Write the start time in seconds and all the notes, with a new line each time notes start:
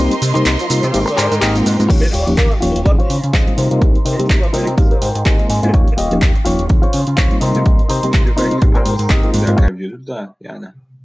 Already playing: G3 A#3 D#4 G4 A#4 C5 D#5 C6
0.00 C4 D#4 G4
0.11 closed hi-hat, shaker
0.22 C3, open hi-hat, shaker
0.34 C3 G3 A#3 C4 D#4 G4 A#4 C5, closed hi-hat, shaker
0.46 C2, clap, closed hi-hat, ride, shaker
0.58 muted clean electric guitar stroke, closed hi-hat, shaker
0.70 C3 G3 A#3 C4 D#4 F4, open hi-hat, shaker
0.82 C3, muted clean electric guitar stroke, closed hi-hat, shaker
0.93 G#1 G#3 A#3 C4 D#4 G4 A#4 G5, closed hi-hat, ride, shaker
1.06 muted clean electric guitar stroke, closed hi-hat, shaker
1.17 G#2 G4 G#4 A#4 C5, clap, open hi-hat, shaker
1.31 G#2, closed hi-hat, shaker
1.41 G#1 G#3 A#3 C4 D#4 G4 G#4 A#4 D#5, clap, closed hi-hat, ride, shaker
1.55 G#3 A#3 C4 D#4 F4, closed hi-hat, shaker
1.65 G#2, muted clean electric guitar stroke, open hi-hat, shaker
1.79 G#2 G#3 A#3 C4 D#4 F4, closed hi-hat, shaker
1.89 D#2 F3 A#3 D#4 F4 G4 C#5 F5 C#6, kick, closed hi-hat, crash
2.04 closed hi-hat
2.13 D#1 F4 G4 C#5, open hi-hat
2.27 D#1 F3 A#3 C#4 D#4 G4, closed hi-hat
2.37 D#2, kick, clap, closed hi-hat
2.51 muted clean electric guitar stroke, closed hi-hat
2.61 D#1 F3 A#3 C#4 D#4 F4 G4 C#5, open hi-hat
2.76 D#1, closed hi-hat
2.85 C#2 F3 C4 C#4 D#4 F4 G#4 C6, kick, closed hi-hat
2.99 F4 C5 C#5, closed hi-hat
3.10 C#3, open hi-hat
3.24 C#3, closed hi-hat
3.33 C#2 F3 C4 C#4 D#4 F4 G#4 C5 D#5, kick, clap, closed hi-hat
3.46 G3 A#3 C4 D#4 F4, closed hi-hat
3.57 C3 D#4 A#4 C5 D#5, open hi-hat
3.70 C3 G3 A#3 C4 D#4 F4, closed hi-hat
3.81 C2 G3 A#3 C4 G4, kick, closed hi-hat
3.95 closed hi-hat
4.05 C3 D#4 A#4 C5, open hi-hat
4.19 C3 G3 A#3 C4 D#4 G4, closed hi-hat
4.30 C2, kick, clap, closed hi-hat
4.43 muted clean electric guitar stroke, closed hi-hat
4.53 C3 G3 A#3 C4 D#4 F4 A#4 C5 D#5, open hi-hat
4.67 C3, closed hi-hat
4.77 G#1 G#3 A#3 C4 D#4 G4 F5 C6, kick, closed hi-hat
4.91 G4 A#4 C5, closed hi-hat
5.01 G#2 G5, open hi-hat
5.15 G#2, closed hi-hat
5.25 G#1 G#3 A#3 C4 D#4 G4 A#4 D#5 G#5, kick, clap, closed hi-hat
5.38 G#3 A#3 C4 D#4 F4, closed hi-hat
5.50 G#2 G#5, open hi-hat
5.62 G#2 G#3 A#3 C4 D#4 F4, muted clean electric guitar stroke, closed hi-hat
5.73 D#2 F3 A#3 F4 G4 C#5 F5 C#6, kick, closed hi-hat
5.88 closed hi-hat
5.97 D#1 F4 G4 D#5, open hi-hat
6.10 D#1 F3 A#3 C#4 D#4 G4, closed hi-hat
6.22 D#2, kick, clap, closed hi-hat
6.34 muted clean electric guitar stroke, closed hi-hat
6.45 D#1 F3 A#3 C#4 D#4 F4 G4 C#5, open hi-hat
6.59 D#1, closed hi-hat
6.69 C#2 F3 C4 C#4 D#4 F4 G#4 C6, kick, closed hi-hat
6.82 F4 C5 C#5, closed hi-hat
6.93 C#3, open hi-hat
7.07 C#3, closed hi-hat
7.17 C#2 F3 C4 C#4 D#4 F4 G#4 C5 C#5, kick, clap, closed hi-hat
7.31 G3 A#3 C4 D#4 F4, closed hi-hat
7.41 C3 D#4 A#4 C5 D#5, open hi-hat
7.55 C3 G3 A#3 C4 D#4 F4, closed hi-hat
7.65 C2 G3 A#3 C4 D#4 G4, kick, closed hi-hat
7.79 closed hi-hat
7.89 C3 D#4 A#4 C5, open hi-hat
8.03 C3 G3 A#3 C4 D#4 G4, closed hi-hat
8.14 C2, kick, clap, closed hi-hat
8.26 muted clean electric guitar stroke, closed hi-hat
8.37 C3 G3 A#3 C4 D#4 F4 A#4 C5, open hi-hat
8.51 C3, closed hi-hat
8.61 G#1 G#3 A#3 C4 D#4 G4 A#4 G5, kick, closed hi-hat
8.75 G4 A#4 C5, closed hi-hat
8.86 G#2, open hi-hat
8.99 G#2, closed hi-hat
9.09 G#1 G#3 A#3 C4 D#4 G4 A#4 D#5, kick, clap, closed hi-hat
9.23 G#3 A#3 C4 D#4 F4, closed hi-hat
9.34 G#2, open hi-hat
9.47 G#2 G#3 A#3 C4 D#4 F4, muted clean electric guitar stroke, closed hi-hat
9.57 D#2 F4 G4 C#5 F5 C#6, kick, closed hi-hat